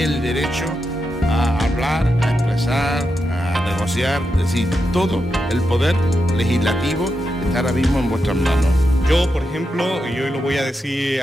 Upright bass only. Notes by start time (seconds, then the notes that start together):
Already playing: D#2
1.22 D#2
1.61 D#2
2.00 A#1
2.78 F2
4.34 F2
5.34 F2
7.45 F2
7.84 F2
8.23 C2
9.01 C2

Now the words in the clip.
el derecho a hablar, a expresar, a negociar, es decir, todo el poder legislativo está ahora mismo en vuestras manos. Yo, por ejemplo, y hoy lo voy a decir